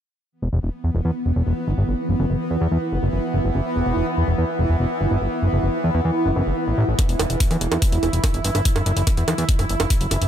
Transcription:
0.32 synth texture E3 B3
0.42 analog synth bass E1
0.53 analog synth bass E1
0.63 analog synth bass E1
0.84 analog synth bass E2
0.94 analog synth bass E1
1.05 analog synth bass E2
1.26 analog synth bass E1
1.36 analog synth bass E1
1.47 analog synth bass E1
1.67 analog synth bass G1
1.78 analog synth bass G1
1.88 analog synth bass G1
2.09 analog synth bass F#1
2.19 analog synth bass F#1
2.30 analog synth bass F#1
2.51 analog synth bass E2
2.61 analog synth bass E2
2.72 analog synth bass E2
2.92 analog synth bass F#1
3.03 analog synth bass F#1
3.13 analog synth bass F#1
3.34 analog synth bass F#1
3.44 analog synth bass F#1
3.55 analog synth bass F#1
3.76 analog synth bass E1
3.86 analog synth bass E1
3.97 analog synth bass E1
4.17 analog synth bass E2
4.28 analog synth bass E1
4.38 analog synth bass E2
4.59 analog synth bass E1
4.70 analog synth bass E1
4.80 analog synth bass E1
5.01 analog synth bass G1
5.11 analog synth bass G1
5.22 analog synth bass G1
5.42 analog synth bass F#1
5.53 analog synth bass F#1
5.63 analog synth bass F#1
5.84 analog synth bass E2
5.94 analog synth bass E2
6.05 analog synth bass E2
6.26 analog synth bass F#1
6.36 analog synth bass F#1
6.47 analog synth bass F#1
6.67 analog synth bass A1
6.78 analog synth bass A1
6.88 analog synth bass A1
6.99 synth texture E4, kick, closed hi-hat, high bongo
7.09 analog synth bass E1, closed hi-hat
7.19 analog synth bass E1, closed hi-hat, high bongo
7.30 analog synth bass E1, closed hi-hat
7.40 kick, closed hi-hat
7.51 analog synth bass E2, closed hi-hat, high bongo
7.61 analog synth bass E1, closed hi-hat
7.72 analog synth bass E2, closed hi-hat, high bongo
7.82 kick, closed hi-hat
7.92 analog synth bass E1, closed hi-hat
8.03 analog synth bass E1, closed hi-hat, high bongo
8.13 analog synth bass E1, closed hi-hat
8.24 kick, closed hi-hat, high bongo
8.34 analog synth bass G1, closed hi-hat
8.44 analog synth bass G1, closed hi-hat
8.55 analog synth bass G1, closed hi-hat, high bongo
8.65 kick, closed hi-hat
8.76 analog synth bass F#1, closed hi-hat, high bongo
8.86 analog synth bass F#1, closed hi-hat
8.97 analog synth bass F#1, closed hi-hat
9.07 kick, closed hi-hat, high bongo
9.17 analog synth bass E2, closed hi-hat
9.28 analog synth bass E2, closed hi-hat, high bongo
9.38 analog synth bass E2, closed hi-hat
9.49 kick, closed hi-hat
9.59 analog synth bass F#1, closed hi-hat, high bongo
9.69 analog synth bass F#1, closed hi-hat
9.80 analog synth bass F#1, closed hi-hat, high bongo
9.90 kick, closed hi-hat
10.01 analog synth bass F#1, closed hi-hat
10.11 analog synth bass F#1, closed hi-hat, high bongo
10.22 analog synth bass F#1, closed hi-hat

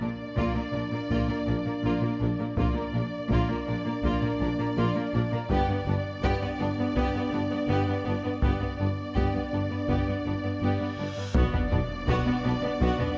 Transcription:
Already playing: french horn section A#3 D4, violin section D5
0.02 double bass section A#1, tuba A#1, viola section A#3, violin section D4
0.36 double bass section A#1, tuba A#1, cello section A#2, viola section A#3, violin section F4, taiko
0.55 cello section A#2, violin section A#3, viola section A#3
0.73 double bass section A#1, tuba A#1, cello section A#2, viola section A#3, violin section D4
0.92 cello section A#2, viola section A#3, violin section A#3
1.10 double bass section A#1, tuba A#1, cello section A#2, viola section A#3, violin section F4, taiko
1.29 cello section A#2, violin section A#3, viola section A#3
1.47 double bass section A#1, tuba A#1, cello section A#2, viola section A#3, violin section D4
1.65 cello section A#2, viola section A#3, violin section A#3
1.83 double bass section A#1, tuba A#1, cello section A#2, viola section A#3, violin section F4
2.01 cello section A#2, violin section A#3, viola section A#3
2.20 double bass section A#1, tuba A#1, cello section A#2, viola section A#3, violin section D4
2.39 cello section A#2, violin section A#3, viola section A#3
2.57 tuba A#1, double bass section A#1, cello section A#2, french horn section A#3 D4, viola section A#3, violin section F4 D5, taiko
2.75 cello section A#2, viola section A#3, violin section A#3
2.93 tuba A#1, double bass section A#1, cello section A#2, viola section A#3, violin section D4
3.29 tuba A#1, double bass section A#1, cello section A#2, viola section A#3, violin section F4, taiko
3.48 cello section A#2, viola section A#3, violin section A#3
3.67 tuba A#1, double bass section A#1, cello section A#2, viola section A#3, violin section D4
3.84 cello section A#2, viola section A#3, violin section A#3
4.03 tuba A#1, double bass section A#1, cello section A#2, viola section A#3, violin section F4, taiko
4.21 cello section A#2, viola section A#3, violin section A#3
4.39 tuba A#1, double bass section A#1, cello section A#2, viola section A#3, violin section D4
4.58 cello section A#2, violin section A#3, viola section A#3
4.77 tuba A#1, double bass section A#1, cello section A#2, viola section A#3, violin section F4
4.95 cello section A#2, viola section A#3, violin section A#3
5.13 tuba A#1, double bass section A#1, cello section A#2, viola section A#3, violin section D4
5.32 cello section A#2, violin section A#3, viola section A#3
5.49 double bass section G1, tuba G1, cello section G2, viola section B3, french horn section B3 D4, violin section G4 D5, taiko
5.68 cello section G2, viola section B3, violin section B3
5.86 tuba G1, double bass section G1, cello section G2, viola section B3, violin section D4
6.23 double bass section G1, tuba G1, cello section G2, viola section B3, violin section G4, taiko
6.41 cello section G2, violin section B3, viola section B3
6.59 tuba G1, double bass section G1, cello section G2, viola section B3, violin section D4
6.78 cello section G2, viola section B3, violin section B3
6.96 tuba G1, double bass section G1, cello section G2, viola section B3, violin section G4, taiko
7.15 cello section G2, viola section B3, violin section B3
7.31 double bass section G1, tuba G1, cello section G2, viola section B3, violin section D4
7.50 cello section G2, viola section B3, violin section B3
7.68 double bass section G1, tuba G1, cello section G2, viola section B3, violin section G4
7.87 cello section G2, viola section B3, violin section B3
8.05 double bass section G1, tuba G1, cello section G2, viola section B3, violin section D4
8.24 cello section G2, viola section B3, violin section B3
8.42 double bass section G1, tuba G1, cello section G2, viola section B3, french horn section B3 D4, violin section G4 D5, taiko, reverse cymbal
8.60 cello section G2, viola section B3, violin section B3
8.79 double bass section G1, tuba G1, cello section G2, viola section B3, violin section D4
9.15 double bass section G1, tuba G1, cello section G2, viola section B3, violin section G4, taiko
9.34 cello section G2, violin section B3, viola section B3
9.52 tuba G1, double bass section G1, cello section G2, viola section B3, violin section D4
9.70 cello section G2, viola section B3, violin section B3
9.88 tuba G1, double bass section G1, cello section G2, viola section B3, violin section G4, taiko
10.07 cello section G2, violin section B3, viola section B3
10.25 double bass section G1, tuba G1, cello section G2, viola section B3, violin section D4
10.43 cello section G2, violin section B3, viola section B3
10.61 tuba G1, double bass section G1, cello section G2, viola section B3, violin section G4
10.80 cello section G2, violin section B3, viola section B3
10.99 double bass section G1, tuba G1, cello section G2, viola section B3, violin section D4
11.17 cello section G2, violin section B3, viola section B3
11.33 double bass section B1, tuba B1, cello section B2, french horn section B3 D4, viola section B3, violin section F#4 D5, taiko, impact
11.53 cello section B2, violin section B3, viola section B3, taiko low
11.71 tuba B1, double bass section B1, cello section B2, viola section B3, violin section D4, taiko low
12.07 tuba B1, double bass section B1, cello section B2, viola section B3, violin section F#4, taiko
12.26 cello section B2, violin section B3, viola section B3
12.44 double bass section B1, tuba B1, cello section B2, viola section B3, violin section D4
12.62 cello section B2, violin section B3, viola section B3
12.80 double bass section B1, tuba B1, cello section B2, viola section B3, violin section F#4, taiko
12.99 cello section B2, violin section B3, viola section B3, taiko low

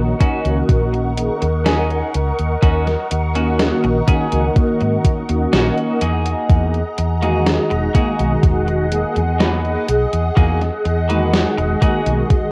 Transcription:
Already playing: fretless electric bass A#1, analog polysynth D#3 A#3 C#4 F#4, string machine A#4 D#5 F#5 C#6
0.20 analog polysynth D#3 A#3 C#4 F#4, clean electric guitar C#4 D#4 F#4, kick, closed hi-hat
0.44 fretless electric bass C#2, analog polysynth D#3 A#3 C#4 F#4, closed hi-hat
0.69 fretless electric bass A#1, kick, closed hi-hat
0.93 muted clean electric guitar stroke, closed hi-hat
1.17 analog polysynth D#3 A#3 C#4 G#4, closed hi-hat
1.42 fretless electric bass D#2, muted clean electric guitar stroke, closed hi-hat
1.66 clean electric guitar C#4 D#4 G#4, snare, closed hi-hat
1.90 closed hi-hat
2.14 fretless electric bass C#2, closed hi-hat
2.39 fretless electric bass D#2, closed hi-hat
2.62 fretless electric bass D#2, clean electric guitar C#4 D#4 F#4, kick, closed hi-hat
2.87 snare, closed hi-hat
3.11 fretless electric bass D#2, muted clean electric guitar stroke, closed hi-hat
3.35 analog polysynth D#3 A#3 C#4 F#4, clean electric guitar C#4 D#4 F#4, closed hi-hat
3.59 snare, closed hi-hat
3.84 fretless electric bass A#1, muted clean electric guitar stroke, closed hi-hat
4.07 analog polysynth D#3 A#3 C#4 F#4, clean electric guitar C#4 D#4 G#4, kick, closed hi-hat
4.31 fretless electric bass C#2, analog polysynth D#3 A#3 C#4 F#4, closed hi-hat
4.56 kick, closed hi-hat
4.80 fretless electric bass G#2, muted clean electric guitar stroke, closed hi-hat
5.04 kick, closed hi-hat
5.28 fretless electric bass D#2, analog polysynth D#3 A#3 C#4 F#4, muted clean electric guitar stroke, closed hi-hat
5.53 fretless electric bass A#1, clean electric guitar C#4 D#4 F#4, snare, closed hi-hat
5.78 closed hi-hat
6.01 fretless electric bass E2, clean electric guitar A#3 D#4 F#4 G#4, string machine G#4 F#5 A#5, closed hi-hat
6.26 closed hi-hat
6.50 fretless electric bass E2, kick, closed hi-hat
6.74 closed hi-hat
6.98 fretless electric bass E2, muted clean electric guitar stroke, closed hi-hat
7.21 analog polysynth D#3 G#3 F#4, clean electric guitar A#3 D#4 F#4 G#4, closed hi-hat
7.47 snare, closed hi-hat
7.70 fretless electric bass E1, muted clean electric guitar stroke, closed hi-hat
7.94 analog polysynth D#3 G#3 A#3 F#4, clean electric guitar A#3 D#4 F#4 G#4, kick, closed hi-hat
8.19 fretless electric bass B1, analog polysynth D#3 G#3 F#4, closed hi-hat
8.43 fretless electric bass E1, kick, closed hi-hat
8.67 muted clean electric guitar stroke, closed hi-hat
8.91 analog polysynth D#3 G#3 A#3 G#4, closed hi-hat
9.16 fretless electric bass E2, muted clean electric guitar stroke, closed hi-hat
9.39 clean electric guitar A#3 D#4 F#4 B4, snare, closed hi-hat
9.65 closed hi-hat
9.88 fretless electric bass B1, closed hi-hat
10.13 fretless electric bass E2, closed hi-hat
10.36 fretless electric bass E2, clean electric guitar A#3 D#4 F#4 G#4, kick, closed hi-hat
10.61 snare, closed hi-hat
10.85 fretless electric bass E2, muted clean electric guitar stroke, closed hi-hat
11.09 analog polysynth D#3 G#3 F#4, clean electric guitar A#3 D#4 F#4 B4, closed hi-hat
11.33 snare, closed hi-hat
11.57 fretless electric bass E1, muted clean electric guitar stroke, closed hi-hat
11.81 analog polysynth D#3 G#3 A#3 F#4, clean electric guitar A#3 D#4 F#4 G#4, kick, closed hi-hat
12.06 fretless electric bass B1, analog polysynth D#3 G#3 F#4, closed hi-hat
12.30 kick, closed hi-hat

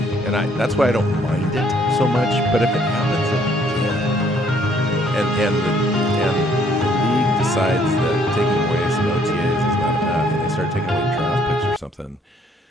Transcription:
Already playing: string machine G#2 C3 D#3 G#3 D#5
0.12 analog synth bass G#2
0.26 analog synth bass G#2
0.41 analog synth bass C3
0.55 analog synth bass D#3
0.70 analog synth bass G#2
0.85 analog synth bass G#2
0.99 analog synth bass G#2
1.14 analog synth bass D#3
1.28 analog synth bass D#3
1.43 analog synth bass D#3
1.57 analog synth bass C3, lead electric guitar G#4, string machine D#5
1.72 analog synth bass G#2
1.87 analog synth bass C3
2.01 analog synth bass D#3
2.16 analog synth bass C3, lead electric guitar F5
2.31 analog synth bass C3
2.45 analog synth bass G#2
2.60 analog synth bass C3
2.74 analog synth bass D#3, lead electric guitar D#5
2.81 lead electric guitar F5
2.88 analog synth bass C3, lead electric guitar D#5
3.03 analog synth bass C3, lead electric guitar C#5
3.18 analog synth bass G#2
3.32 analog synth bass C3, lead electric guitar C#5
3.47 analog synth bass D#3
3.61 analog synth bass C3
3.76 analog synth bass C3
3.90 analog synth bass G#2, lead electric guitar C5
4.05 analog synth bass C3
4.20 analog synth bass D#3
4.34 analog synth bass C3
4.49 analog synth bass C3, lead electric guitar A#4
4.63 analog synth bass G#2
4.78 analog synth bass C3
4.92 analog synth bass D#3
5.07 analog synth bass C3, lead electric guitar G#4
5.22 analog synth bass C3
5.36 analog synth bass G#2
5.50 analog synth bass C3
5.65 analog synth bass D#3
5.80 analog synth bass C3
5.94 analog synth bass C3, lead electric guitar F4
6.09 analog synth bass G#2
6.23 analog synth bass C3, lead electric guitar G4
6.38 analog synth bass D#3
6.52 analog synth bass C3
6.67 analog synth bass C3
6.82 analog synth bass G#2, lead electric guitar G#4
6.96 analog synth bass C3
7.11 analog synth bass D#3
7.25 analog synth bass C3
7.40 analog synth bass C3, lead electric guitar F4
7.54 analog synth bass G#2
7.69 analog synth bass C3
7.84 analog synth bass D#3, lead electric guitar D#4
7.98 analog synth bass C3, lead electric guitar G4
8.13 analog synth bass C3
8.27 analog synth bass G#2, lead electric guitar G#4
8.42 analog synth bass C3
8.56 analog synth bass D#3
8.71 analog synth bass C3
8.85 analog synth bass C3
9.00 analog synth bass G#2
9.14 analog synth bass C3
9.29 analog synth bass D#3
9.43 analog synth bass C3
9.58 analog synth bass C3
9.73 analog synth bass G#2
9.87 analog synth bass C3
10.02 analog synth bass G#3
10.16 analog synth bass D#3
10.31 analog synth bass D#3
10.46 analog synth bass D#3
10.60 analog synth bass D#3
10.75 analog synth bass G#2
10.89 string machine G#2 C3 D#3 F4 A#4, analog synth bass G#2, lead electric guitar F4
11.04 analog synth bass C3
11.18 analog synth bass D#3, lead electric guitar G#4
11.33 analog synth bass C3
11.48 analog synth bass C3
11.62 analog synth bass G#2

